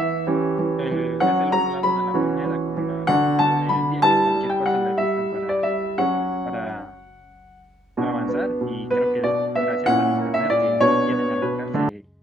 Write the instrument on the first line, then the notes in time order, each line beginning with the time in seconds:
grand piano
Already playing: E3 B3 E4 E5
0.27 E3 C#4 G4
0.58 E3
0.91 E3
1.20 F#3 C#4 F#4 F#5
1.52 F#3 A#5
1.83 F#3 B5
2.14 E3 C#4 F#4
2.45 E3
2.77 E3
3.07 D3 D4 F#4 F#5
3.39 D3 A5
3.69 D3 B5
4.02 G3 E4 B4 A5
4.35 G3
4.49 G5
4.66 G3 F#5
4.98 G3 E5
5.32 G3
5.49 D5
5.63 G3 E5
5.98 F#3 C#4 F#4 F#5
7.97 B2 D4 F#4
8.29 B3
8.61 B2
8.90 B3 B4
9.24 B2 D5
9.55 B3 E5
9.86 A#2 C#4 E4 F#5
10.18 A#3
10.34 E5
10.50 A#2 D5
10.80 B2 B3 D4 C#5
11.11 B3
11.42 B2 B4
11.74 D3 A3 D4